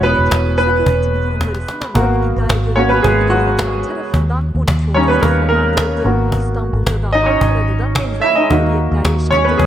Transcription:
Already playing: E1 G#3 C#4 E4 F#4 C#5
0.03 B3 B4, cajon slap
0.18 E1
0.31 E1, cajon bass, cajon slap
0.58 B3 B4, cajon slap
0.86 E1, cajon bass
1.14 cajon slap
1.27 cajon slap
1.41 cajon bass, cajon slap
1.54 cajon slap
1.68 cajon slap
1.82 cajon slap
1.94 G#1 A#3 B3 F#4, cajon bass
2.22 cajon slap
2.36 G#1
2.49 G#1, cajon bass, cajon slap
2.76 A#3 B3 C#4 F#4 C#5, cajon slap
2.89 B3 B4
3.03 G#1 G#3 G#4, cajon bass
3.30 F#3 F#4, cajon slap
3.45 cajon slap
3.59 cajon bass, cajon slap
3.73 cajon slap
3.86 cajon slap
4.14 D#2, cajon bass
4.41 cajon slap
4.55 D#2
4.68 D#2, cajon bass, cajon slap
4.94 G3 A#3 C#4 D#4 C#5, cajon slap
5.08 B3 B4
5.21 D#2 A#3 A#4, cajon bass
5.49 A#3 A#4, cajon slap
5.64 cajon slap
5.77 cajon bass, cajon slap
5.91 cajon slap
6.04 G#1 A#3 B3 F#4, cajon slap
6.32 cajon bass
6.59 cajon slap
6.73 G#1
6.86 G#1, cajon bass, cajon slap
7.13 D#4 D#5, cajon slap
7.26 C#4 C#5
7.41 G#1, cajon bass
7.69 cajon slap
7.82 cajon slap
7.95 cajon bass, cajon slap
8.10 cajon slap
8.22 E4 E5, cajon slap
8.35 D#4 D#5
8.50 D#2 A#3 D#4 F#4, cajon bass
8.78 cajon slap
8.92 D#2
9.05 D#2, cajon bass, cajon slap
9.31 C#4 C#5, cajon bass, cajon slap
9.45 B3 B4
9.58 D#2 G#3 G#4, cajon bass

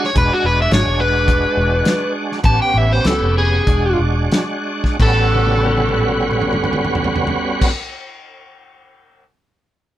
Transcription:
Already playing: G#3 D4 F#5
0.04 C#5, snare
0.15 E1 G#3 D4 F#4 B4, kick, closed hi-hat
0.33 F#4
0.44 E1 B4
0.62 E5
0.71 G#1 C#5, snare, closed hi-hat
0.87 E1
1.00 B4
1.28 kick, closed hi-hat
1.57 E1
1.85 snare, closed hi-hat
2.32 snare
2.43 A1 B3 C#4 G4 A5, kick, closed hi-hat
2.62 G5
2.74 A1 E5
2.93 C5
3.05 C#2 A4, snare, closed hi-hat
3.21 F1
3.38 G#4
3.66 E1 G#3 D4 F#4, kick, closed hi-hat
3.99 E1
4.32 snare, closed hi-hat
4.84 kick, snare
4.99 A1 G3 B3 C#4 F#4 A4, kick, crash
5.34 high tom
5.46 high tom
5.57 high tom
5.66 high tom
5.77 high tom
5.89 mid tom
5.99 mid tom
6.09 mid tom
6.21 mid tom
6.31 mid tom
6.41 mid tom
6.53 mid tom
6.64 mid tom
6.73 mid tom
6.85 mid tom
6.95 floor tom
7.04 floor tom
7.16 floor tom
7.27 floor tom
7.62 kick, crash

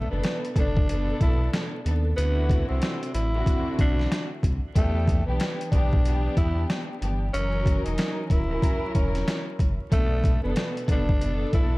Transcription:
0.11 F#1 B2 B3 D4 A4
0.24 snare, closed hi-hat
0.45 closed hi-hat
0.54 F#1 B2 B3 D4 A4, kick, closed hi-hat
0.59 D4
0.77 kick
0.88 B2 B3 D4 A4, closed hi-hat
1.21 B1 E4, kick, closed hi-hat
1.53 snare, closed hi-hat
1.85 D#2 B2 B3 D4 A4, closed hi-hat
2.15 D2 C3 D3 B3 E4 F#4, closed hi-hat
2.50 kick, closed hi-hat
2.68 C2 C4
2.82 snare, closed hi-hat
3.03 closed hi-hat
3.14 A1 E4, closed hi-hat
3.34 D3 C4 E4 F#4
3.46 kick, closed hi-hat
3.79 B1 D4, kick, closed hi-hat
3.99 snare
4.12 snare, closed hi-hat
4.43 C2, kick, closed hi-hat
4.75 E2 E3 A3 B3 D4 G4, kick, closed hi-hat
5.08 kick, closed hi-hat
5.26 B1 E3 B3 D4 G4
5.40 snare, closed hi-hat
5.61 closed hi-hat
5.71 B1 E3 B3 D4 G4, kick, closed hi-hat
5.93 kick
6.04 E3 B3 D4 G4, closed hi-hat
6.37 E2 E4, kick, closed hi-hat
6.70 snare, closed hi-hat
7.01 G1 E3 B3 D4 G4, closed hi-hat
7.33 F#1 E3 F#3 C#4 A#4, closed hi-hat
7.66 kick, closed hi-hat
7.84 E1 D#4, closed hi-hat
7.98 snare, closed hi-hat
8.30 D1 E4, kick, closed hi-hat
8.49 F#3 C#4 E4 A#4
8.62 kick, closed hi-hat
8.95 E1 C#4, kick, closed hi-hat
9.15 snare, closed hi-hat
9.28 snare, closed hi-hat
9.59 F#1, kick, closed hi-hat
9.91 B1 B2 A3 B3 D4 A4, kick, closed hi-hat
10.24 kick, closed hi-hat
10.43 F#1 B2 B3 D4 A4
10.56 snare, closed hi-hat
10.77 closed hi-hat
10.87 F#1 B2 B3 D4 A4, kick, closed hi-hat
10.91 D4
11.09 kick
11.20 B2 B3 D4 A4, closed hi-hat
11.53 B1 E4, kick, closed hi-hat

